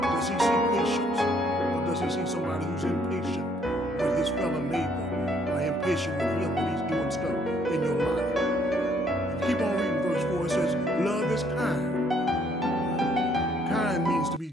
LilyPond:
<<
  \new Staff \with { instrumentName = "Grand piano" } { \time 3/4 \key b \minor \tempo 4 = 165 <cis'' gis'' cis'''>4 <ais' eis'' ais''>4 <gis' eis'' gis''>4 | <gis' cis'' gis''>2 <fis' cis'' fis''>4~ | <fis' cis'' fis''>2~ <fis' cis'' fis''>8 r8 | b'4 d''4 e''4 |
fis''4. e''8 d''4 | cis''4 e''4 fis''4 | cis''4. ais'8 b'8 ais'8 | b'8 d''8 cis''4 d''4 |
e''4 cis''8 d''8 cis''4 | b'4 d''4 e''4 | b'2~ b'8 fis''8 | g''4 a''4 g''8 fis''8 |
g''2 b''4 | }
  \new Staff \with { instrumentName = "Grand piano" } { \time 3/4 \key b \minor eis,4 <gis b cis'>4 <gis b cis'>4 | fis,4 <fis b cis'>4 <fis b cis'>4 | fis,4 <fis ais cis'>4 <fis ais cis'>4 | b,,4 <fis b d'>4 <fis b d'>4 |
fis,4 <fis b d'>4 <fis b d'>4 | fis,4 <fis ais e'>4 <fis ais e'>4 | cis,4 <fis ais e'>4 <fis ais e'>4 | b,,4 <fis b d'>4 <fis b d'>4 |
fis,4 <fis b d'>4 <fis b d'>4 | d,4 <fis b d'>4 <fis b d'>4 | d,4 <fis b d'>4 <fis b d'>4 | e,4 <g b cis'>4 <g b cis'>4 |
e,4 <g b cis'>4 <g b cis'>4 | }
>>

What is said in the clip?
does he see patience or does he see somebody who's impatient with his fellow neighbor or impatient with him when he's doing stuff in your life? If you keep on reading verse 4, it says, Love is kind. Um, kind means to be